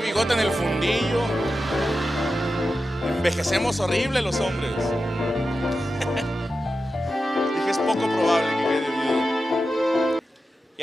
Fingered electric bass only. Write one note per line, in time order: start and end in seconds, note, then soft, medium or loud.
0.15 0.52 F1 medium
0.58 0.95 C2 medium
1.01 1.38 A1 medium
1.45 1.68 C#2 medium
1.73 1.86 C#2 medium
1.88 2.25 D2 medium
2.31 2.68 A1 medium
2.74 2.98 C2 loud
3.02 3.15 D2 medium
3.18 3.42 F2 medium
3.46 3.59 F#1 medium
3.61 3.98 G1 medium
4.05 4.42 D2 medium
4.48 4.72 C2 medium
4.76 4.89 A#1 medium
4.92 5.29 A1 medium
5.35 5.72 C2 medium
5.78 6.15 G1 medium
6.21 6.45 A#1 medium
6.49 6.62 D2 medium
6.65 6.88 C2 medium
6.93 7.06 E1 medium